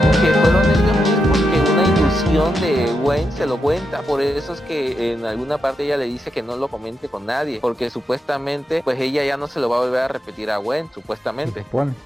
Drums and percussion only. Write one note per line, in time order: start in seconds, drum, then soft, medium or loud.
0.03 kick medium
0.03 snare medium
0.03 closed hi-hat medium
0.13 snare loud
0.13 clap loud
0.13 closed hi-hat medium
0.13 tambourine medium
0.34 closed hi-hat medium
0.44 kick loud
0.44 closed hi-hat medium
0.44 tambourine medium
0.64 closed hi-hat medium
0.75 kick loud
0.75 closed hi-hat medium
0.75 tambourine medium
0.94 snare medium
0.94 closed hi-hat soft
1.05 closed hi-hat medium
1.05 tambourine medium
1.24 kick medium
1.24 closed hi-hat medium
1.34 snare loud
1.34 clap medium
1.34 closed hi-hat medium
1.34 tambourine loud
1.55 closed hi-hat soft
1.66 closed hi-hat medium
1.66 tambourine medium
1.85 closed hi-hat medium
1.96 kick medium
1.96 closed hi-hat medium
1.96 tambourine medium
2.15 closed hi-hat medium
2.26 kick loud
2.26 closed hi-hat medium
2.45 snare medium
2.45 closed hi-hat medium
2.56 snare loud
2.56 clap loud
2.56 closed hi-hat medium
2.56 tambourine loud
2.76 closed hi-hat medium
2.87 closed hi-hat medium
2.87 tambourine medium
3.06 closed hi-hat medium
3.17 kick loud
3.17 closed hi-hat medium
3.17 tambourine medium
3.36 snare medium
3.36 closed hi-hat soft
3.48 closed hi-hat medium
3.48 tambourine medium
3.67 kick medium
3.67 closed hi-hat medium
3.77 snare loud
3.77 clap medium
3.77 closed hi-hat medium
3.77 tambourine medium
3.98 closed hi-hat soft
4.08 closed hi-hat loud
4.08 tambourine medium
4.28 kick loud
4.28 closed hi-hat medium
4.38 closed hi-hat medium
4.38 tambourine medium
4.58 closed hi-hat medium
4.68 closed hi-hat medium
4.88 kick medium
4.88 snare medium
4.88 closed hi-hat medium
4.98 snare loud
4.98 clap medium
4.98 closed hi-hat medium
4.98 tambourine loud
5.18 closed hi-hat medium
5.29 kick medium
5.29 closed hi-hat medium
5.29 tambourine medium
5.48 closed hi-hat medium
5.60 kick medium
5.60 closed hi-hat medium
5.79 kick medium
5.79 closed hi-hat soft
5.90 closed hi-hat medium
6.09 kick medium
6.09 closed hi-hat medium
6.20 kick medium
6.20 closed hi-hat medium
6.40 closed hi-hat soft
6.50 kick medium
6.50 open hi-hat loud
6.70 kick medium
6.70 closed hi-hat medium
6.81 closed hi-hat medium
7.00 kick medium
7.00 closed hi-hat medium
7.11 kick loud
7.11 closed hi-hat medium
7.31 closed hi-hat medium
7.41 kick medium
7.41 closed hi-hat medium
7.61 snare loud
7.61 closed hi-hat medium
7.72 snare loud
7.72 closed hi-hat medium
7.91 kick loud
7.91 closed hi-hat medium